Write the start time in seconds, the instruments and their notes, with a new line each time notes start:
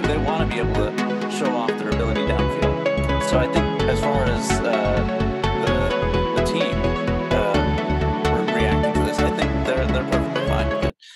Already playing: string machine F#4
0.04 fm bass G#1, string machine D#3 G#3 B3, synth pluck G#3 B3 F#4, clean electric guitar F#4, synth arpeggio sound D#5
0.16 fm bass G#1, synth arpeggio sound B4
0.28 synth pluck G#3 B3 G#4, synth arpeggio sound G#4
0.39 fm bass G#1, synth arpeggio sound F#4
0.51 synth pluck G#3 B3 F#4, synth arpeggio sound D#4
0.63 fm bass G#1, synth arpeggio sound B3
0.74 fm bass G#1, synth arpeggio sound G#3, synth pluck G#3 B3 D#4
0.86 synth arpeggio sound F#3
0.98 synth pluck G#3 B3 F#4, synth arpeggio sound D#5
1.10 synth arpeggio sound B4
1.21 synth pluck G#3 B3 F#4, synth arpeggio sound G#4
1.33 synth arpeggio sound F#4
1.45 synth pluck G#3 B3 F#4, synth arpeggio sound D#4
1.57 synth arpeggio sound B3
1.68 synth arpeggio sound G#3, synth pluck G#3 B3 D#4, clean electric guitar G#4
1.80 synth arpeggio sound F#3
1.92 fm bass C#2, string machine C#3 E3 G#3 E4, synth pluck G#3 C#4 E4 G#4, clean electric guitar C#5, synth arpeggio sound E6
2.04 fm bass C#2
2.15 synth pluck G#3 C#4 E4 G#4, clean electric guitar B4, analog polysynth C#5
2.27 fm bass C#2, synth arpeggio sound E5
2.39 fm bass C#2, synth pluck G#3 C#4 E4 F#4, synth arpeggio sound E4, clean electric guitar B4
2.50 synth arpeggio sound C#4
2.62 fm bass C#2, synth pluck G#3 C#4 E4 G#4, synth arpeggio sound G#3, analog polysynth E5
2.74 synth arpeggio sound E3
2.86 synth pluck G#3 C#4 E4 G#4, clean electric guitar C#5, analog polysynth C#5
2.97 fm bass C#2, synth arpeggio sound C#6
3.09 fm bass C#2, synth pluck G#3 C#4 E4 G#4, clean electric guitar B4, synth arpeggio sound G#5
3.21 analog polysynth C#5
3.33 fm bass C#2, synth pluck G#3 C#4 E4 G#4, synth arpeggio sound E4
3.44 synth arpeggio sound C#4
3.56 fm bass C#2, synth arpeggio sound G#3, synth pluck G#3 C#4 E4 G#4, clean electric guitar G#4, analog polysynth E5
3.68 synth arpeggio sound E3
3.79 fm bass F#1, string machine F#3 A3 F#4, synth pluck A3 C#4 F#4 A4, clean electric guitar A4, synth arpeggio sound F#6
3.91 fm bass F#1
4.03 synth pluck A3 C#4 F#4 A4, analog polysynth E5
4.15 fm bass F#1, synth arpeggio sound F#5
4.26 fm bass F#1, synth pluck A3 C#4 F#4 A4, synth arpeggio sound F#4
4.38 synth arpeggio sound C#4
4.50 fm bass F#1, synth arpeggio sound A3, synth pluck A3 C#4 F#4 A4, analog polysynth F#5
4.62 synth arpeggio sound F#3
4.73 synth pluck A3 C#4 F#4 A4, clean electric guitar F#4, analog polysynth E5
4.85 fm bass F#1, synth arpeggio sound C#6
4.97 fm bass F#1, synth pluck A3 C#4 F#4 A4, synth arpeggio sound A5
5.08 analog polysynth C#5
5.20 fm bass F#1, synth pluck A3 C#4 F#4 A4, synth arpeggio sound F#4
5.32 synth arpeggio sound C#4
5.43 fm bass F#1, synth arpeggio sound A3, synth pluck A3 C#4 F#4 A4, clean electric guitar A4
5.55 synth arpeggio sound F#3
5.67 fm bass E1, string machine E3 G#3 B3 F#4, synth pluck B3 E4 F#4 G#4, clean electric guitar C#5, synth arpeggio sound F#5
5.79 fm bass E1
5.90 synth pluck B3 E4 F#4 B4, clean electric guitar B4, analog polysynth C#5
6.02 fm bass E1, synth arpeggio sound G#4
6.14 fm bass E1, synth pluck B3 E4 F#4 G#4, synth arpeggio sound F#4, clean electric guitar B4
6.25 synth arpeggio sound E4
6.37 fm bass E1, synth arpeggio sound B3, synth pluck B3 E4 F#4 G#4, analog polysynth E5
6.49 synth arpeggio sound G#3
6.60 synth pluck B3 E4 F#4 B4, clean electric guitar C#5, analog polysynth C#5
6.72 fm bass E1, synth arpeggio sound E5
6.84 fm bass E1, synth pluck B3 E4 F#4 G#4, synth arpeggio sound B4, clean electric guitar C#5
6.96 analog polysynth C#5
7.07 fm bass E1, synth pluck B3 E4 F#4 B4, synth arpeggio sound F#4
7.19 synth arpeggio sound E4
7.31 fm bass E1, synth pluck B3 E4 F#4 G#4, synth arpeggio sound B3, clean electric guitar B4, analog polysynth E5
7.43 synth arpeggio sound G#3
7.54 fm bass D2, string machine D3 F#3 A3, synth pluck A3 D4 F#4 A4, clean electric guitar A4, synth arpeggio sound F#6
7.66 fm bass D2
7.78 synth pluck A3 D4 F#4 A4, analog polysynth E5
7.90 fm bass D2, synth arpeggio sound F#5
8.01 fm bass D2, synth pluck A3 D4 F#4 A4, synth arpeggio sound F#4
8.13 synth arpeggio sound D4
8.24 fm bass D2, synth pluck A3 D4 F#4 A4, synth arpeggio sound A3, analog polysynth F#5
8.36 synth arpeggio sound F#3
8.48 synth pluck A3 D4 F#4 A4, clean electric guitar A4, analog polysynth E5
8.60 fm bass D2, synth arpeggio sound D6
8.71 fm bass D2, synth pluck A3 D4 F#4 A4, synth arpeggio sound A5
8.83 analog polysynth D5
8.95 fm bass D2, synth pluck A3 D4 F#4 A4, synth arpeggio sound F#4
9.07 synth arpeggio sound D4
9.18 fm bass D2, synth pluck A3 D4 F#4 A4, synth arpeggio sound A3
9.30 synth arpeggio sound F#3
9.42 fm bass C#2, string machine C#3 E3 G#3 E4, synth pluck G#3 C#4 E4 G#4, clean electric guitar E5, synth arpeggio sound E6
9.54 fm bass C#2
9.65 synth pluck G#3 C#4 E4 G#4, analog polysynth C#5
9.77 fm bass C#2, synth arpeggio sound E5
9.89 fm bass C#2, synth pluck G#3 C#4 E4 F#4, synth arpeggio sound E4
10.00 synth arpeggio sound C#4
10.12 fm bass C#2, synth arpeggio sound G#3, synth pluck G#3 C#4 E4 G#4, analog polysynth E5
10.24 synth arpeggio sound E3
10.35 synth pluck G#3 C#4 E4 G#4, analog polysynth C#5, clean electric guitar C#5
10.47 fm bass C#2, synth arpeggio sound C#6
10.59 fm bass C#2, synth pluck G#3 C#4 E4 G#4, synth arpeggio sound G#5
10.71 analog polysynth C#5
10.82 fm bass C#2, synth pluck G#3 C#4 E4 F#4, synth arpeggio sound E4, clean electric guitar C#5